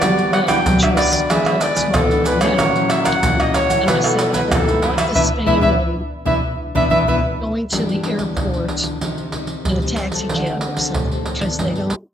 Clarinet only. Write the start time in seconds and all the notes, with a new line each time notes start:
Already playing: D5
0.34 F#5
0.49 G5
0.82 E5
0.98 D5
1.13 D5
1.32 E5
1.63 D5
1.95 A4
2.27 B4
2.42 C#5
2.90 E5
3.06 F#5
3.41 D#5
3.56 C#5
3.88 B4
4.05 A4
4.35 B4
4.54 A4
4.99 E5
5.15 E5
5.47 E5
5.62 E5
6.27 E5
6.76 E5
6.91 E5
7.09 E5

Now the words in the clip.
knew then, which was a lot smaller than now. And I said, I don't want this family going to the airport in a taxi cab or something because they don't